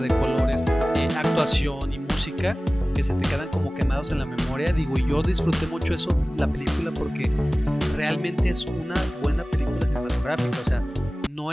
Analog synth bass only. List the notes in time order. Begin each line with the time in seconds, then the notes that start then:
0.10 E2
0.53 E2
0.81 E3
0.96 E2
1.24 E3
1.53 F#1
1.81 F#1
2.10 F#1
2.38 F#1
2.81 F#1
3.10 F#2
3.24 F#1
3.53 F#2
3.81 E1
4.10 E1
4.38 E1
4.67 E1
5.10 E1
5.38 E2
5.53 E1
5.81 E2
6.10 D2
6.38 D2
6.67 D2
6.96 D2
7.38 D2
7.67 D3
7.81 D2
8.10 D3
8.38 B1
8.67 B1
8.96 B1
9.24 B1
9.67 B1
9.96 B2
10.10 B1
10.38 B2
10.67 F#1
10.95 F#1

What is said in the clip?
de colores, eh, actuación y música que se te quedan como quemados en la memoria. Digo, y yo disfruté mucho eso, la película, porque realmente es una buena película cinematográfica, o sea, no